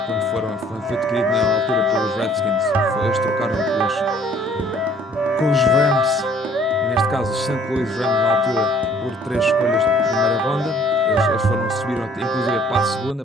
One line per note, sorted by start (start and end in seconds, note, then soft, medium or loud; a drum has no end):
0.00 0.14 G2 medium
0.00 0.71 C3 medium
0.00 1.26 G3 medium
0.07 0.58 E5 medium
0.07 tabla te medium
0.15 2.36 G2 medium
0.22 tabla te medium
0.36 tabla ke medium
0.49 tabla te medium
0.63 tabla te medium
0.71 2.89 C3 medium
0.76 tabla te soft
0.82 0.93 E5 medium
0.89 1.20 D5 medium
0.89 tabla ke medium
1.04 tabla te medium
1.17 1.69 E5 loud
1.17 tabla na medium
1.26 1.80 G3 medium
1.43 tabla ke medium
1.69 1.99 E5 medium
1.69 tabla na medium
1.80 3.44 G3 medium
1.95 2.23 C5 medium
1.95 tabla na medium
2.22 2.77 E5 medium
2.22 tabla te medium
2.36 4.53 G2 medium
2.48 tabla te soft
2.75 3.57 C5 loud
2.75 tabla na loud
2.75 tabla ge medium
2.89 5.08 C3 medium
3.02 tabla ge medium
3.28 tabla te medium
3.42 4.00 G3 medium
3.42 tabla te medium
3.54 3.70 E5 medium
3.54 tabla ke medium
3.67 3.84 D5 medium
3.67 tabla te medium
3.80 3.97 C5 medium
3.80 tabla na medium
3.96 4.12 D5 medium
4.00 5.63 G3 medium
4.07 4.14 C5 medium
4.07 tabla na medium
4.12 4.17 A#4 medium
4.12 4.24 C5 medium
4.22 4.30 A#4 medium
4.30 4.36 A#4 medium
4.30 tabla te medium
4.35 4.48 A4 medium
4.46 4.63 A#4 medium
4.46 tabla te medium
4.54 6.71 G2 medium
4.60 4.76 A4 medium
4.60 tabla ke medium
4.74 4.87 E5 medium
4.74 tabla te medium
4.87 tabla te medium
4.99 tabla te medium
5.08 7.27 C3 medium
5.13 5.42 D5 medium
5.13 tabla ke soft
5.26 tabla te medium
5.39 5.93 E5 loud
5.39 tabla te medium
5.53 tabla te medium
5.63 6.18 G3 medium
5.63 tabla ke medium
5.80 tabla te medium
5.91 6.18 E5 loud
5.91 tabla na medium
6.18 7.82 G3 medium
6.18 tabla na medium
6.22 6.50 C5 medium
6.45 7.02 E5 medium
6.45 tabla te medium
6.71 8.91 G2 medium
6.71 tabla te medium
6.97 tabla na medium
6.97 tabla ge medium
7.01 7.79 C5 medium
7.23 9.43 C3 medium
7.23 tabla ge medium
7.50 tabla te medium
7.64 tabla te medium
7.76 tabla ke medium
7.82 8.36 G3 medium
7.90 tabla te medium
8.04 8.53 E5 loud
8.04 tabla na medium
8.30 tabla na medium
8.36 9.98 G3 medium
8.55 9.04 E5 medium
8.55 tabla na medium
8.83 tabla ke medium
8.91 11.07 G2 medium
9.09 tabla te medium
9.22 tabla te medium
9.35 9.62 D5 medium
9.35 tabla ke medium
9.44 11.60 C3 medium
9.48 tabla te medium
9.61 10.14 E5 loud
9.61 tabla te medium
9.74 tabla te medium
9.87 tabla ke medium
9.98 10.52 G3 medium
9.98 tabla te medium
10.13 10.39 E5 loud
10.13 tabla na medium
10.40 10.62 C5 medium
10.40 tabla na medium
10.52 12.14 G3 medium
10.60 10.68 F5 medium
10.66 11.22 E5 medium
10.66 tabla te medium
10.92 tabla te medium
11.07 13.11 G2 medium
11.17 11.98 C5 medium
11.17 tabla na loud
11.17 tabla ge medium
11.44 tabla ge medium
11.61 13.11 C3 medium
11.70 tabla na medium
11.96 tabla ke medium
12.14 12.68 G3 medium
12.22 12.49 C5 medium
12.22 tabla na medium
12.47 12.74 E5 medium
12.47 tabla na medium
12.68 13.11 G3 medium
12.75 12.99 C5 medium
12.75 tabla na medium
12.75 tabla ge medium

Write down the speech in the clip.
quando foram, foi, foi adquirido na altura pelos Redskins, foi, eles trocaram com os, com os Rams, neste caso os St. Louis Rams na altura, por três escolhas de primeira ronda. Eles, eles foram, subiram inclusive para a segunda